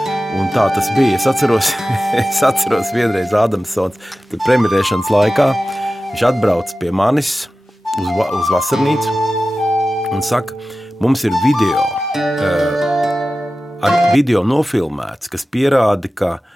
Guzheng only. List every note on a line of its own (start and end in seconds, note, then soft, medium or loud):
0.00 0.95 D3 medium
0.00 0.30 A3 soft
0.00 0.50 D4 soft
0.00 0.74 F4 soft
0.00 0.96 A4 soft
0.06 1.77 G3 soft
0.52 2.26 D4 soft
0.95 2.68 G4 soft
1.39 3.11 A4 soft
1.79 4.37 G3 soft
5.22 7.86 G3 soft
8.73 11.29 A2 soft
12.14 14.15 D3 soft
12.38 14.10 A3 soft
12.59 14.15 D4 soft
12.81 14.15 F4 soft
13.03 14.15 A4 soft
13.86 14.15 F3 medium